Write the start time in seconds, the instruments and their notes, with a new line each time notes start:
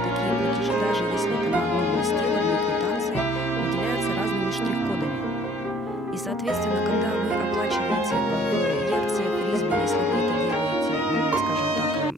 Already playing: grand piano A#1 A#4, analog synth pad G#3 A#3 C#4, violin C#4, viola F4
0.09 grand piano C#5
0.29 grand piano A#3, viola G4
0.49 grand piano C#5
0.68 violin D#4, grand piano G#4 C5, viola G#4
0.89 grand piano A#4
1.10 viola G4, grand piano G#4
1.31 grand piano A#3
1.52 grand piano F2 F5, viola F4, violin G#4
1.72 grand piano C#5
1.93 grand piano A#3, viola D#4
2.13 grand piano C#5
2.33 grand piano G#4
2.53 grand piano A#4
2.74 grand piano G#4
2.94 grand piano A#3
3.15 grand piano C2 E5, analog synth pad A#3 C4 G4, viola E4, violin G4
3.36 grand piano C5
3.56 grand piano A#3
3.78 grand piano C5
3.98 grand piano G4
4.19 grand piano G#4
4.40 grand piano G4
4.61 grand piano A#3
4.81 grand piano G2
5.02 grand piano C5
5.24 grand piano A#3
5.44 grand piano C5
5.65 grand piano G4
5.87 grand piano G#4
6.07 grand piano G4
6.28 grand piano A#3
6.47 grand piano F2 D#5, analog synth pad G#3 F4, violin G#4, viola G#4
6.71 grand piano C5
6.90 grand piano G#3, viola A#4
7.11 grand piano C5
7.30 grand piano F4 F5, violin G#4, viola C5
7.52 grand piano G4
7.70 grand piano F4 G5, violin A#4
7.90 grand piano G#3 G#5, violin C5
8.10 grand piano C3 A#5, viola A#4, violin C#5
8.32 grand piano D#5
8.51 grand piano G#3, viola G#4
8.73 grand piano C5
8.92 grand piano F4 G#5, violin C5
9.13 grand piano G4
9.33 grand piano F4
9.53 grand piano G#3
9.70 grand piano G2 F5, analog synth pad A#3 C#4 D#4, violin G#4, viola A#4
9.93 grand piano C#5
10.12 grand piano A#3, viola C5
10.33 grand piano C#5
10.50 grand piano D#4 G5, violin A#4, viola C#5
10.72 grand piano F4
10.92 grand piano D#4, viola D#5
11.14 grand piano A#3
11.33 grand piano G2 C6, viola D#4, violin D#5
11.56 grand piano C#5
11.75 grand piano A#3
11.94 grand piano C#5